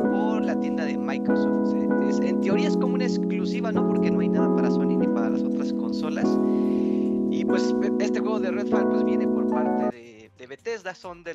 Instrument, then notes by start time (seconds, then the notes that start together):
tine electric piano
Already playing: C#5 F#5
0.03 G#3 B3 C#4 D#4 B4
0.11 E4
1.28 G#3 B3 C#4 E4 B4
1.89 G#3 B3 C#4 E4 B4
1.97 F4
2.52 F#3 A3 C#4 E4 G#4
3.75 F#3 A3 C#4 E4 G#4
4.37 F#3 B3 C4 E4 G#4
4.99 G#3 B3 C#4 D#4 B4
5.07 E4
6.23 G#3 B3 C#4 E4 F#4
7.48 A3 B3 D#4 F#4 B4
8.72 A3 B3 D#4 F#4 B4
9.52 D#5 A5
9.66 C#5 F#5
9.83 A4 D#5